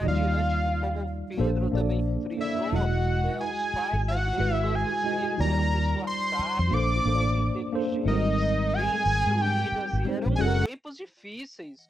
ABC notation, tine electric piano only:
X:1
M:4/4
L:1/8
Q:"Swing 16ths" 1/4=90
K:Ebmix
V:1 name="Tine electric piano"
[F,G,EF=d]4 [B,=D=Ac] [B,DAd]2 [B,DAd] | [^F,^G,=E^F^d]4 z [G,EF=B]2 [G,EFd] | [_G,=G,EF=d]4 [B,=D=Ac] [B,DAcd]2 [B,DAc] | [G,A,CEB]4 z2 [A,CEGc] [A,D_GA=AB] |]